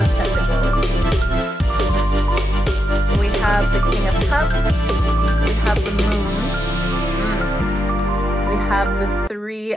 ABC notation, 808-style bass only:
X:1
M:4/4
L:1/16
Q:1/4=155
K:Dm
V:1 name="808-style bass" clef=bass
D,,,3 D,,,6- D,,, D,,,4 z2 | G,,,3 G,,,12- G,,, | D,,,3 D,,,6- D,,, D,,,6 | A,,,3 A,,,12- A,,, |
D,,,12- D,,,2 G,,,2- | G,,,16 |]